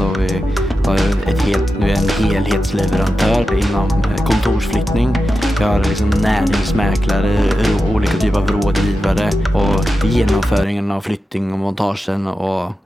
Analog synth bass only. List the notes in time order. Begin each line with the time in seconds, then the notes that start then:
0.15 B1
0.43 G1
1.26 B1
1.54 B1
1.82 D1
2.37 G1
3.48 B1
3.76 G1
4.18 G1
4.32 B1
4.59 D1
4.87 A1
5.71 C#2
5.98 C#2
6.26 E1
6.82 G1
7.93 B1
8.20 G1
8.62 G1
9.04 B1
9.31 G1
10.15 B1
10.43 B1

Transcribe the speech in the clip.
Och vi har ett helt, vi är en helhetsleverantör inom eh, kontorsflyttning. Vi har liksom näringsmäklare, olika typer av rådgivare och genomföringen av flyttning och montagen och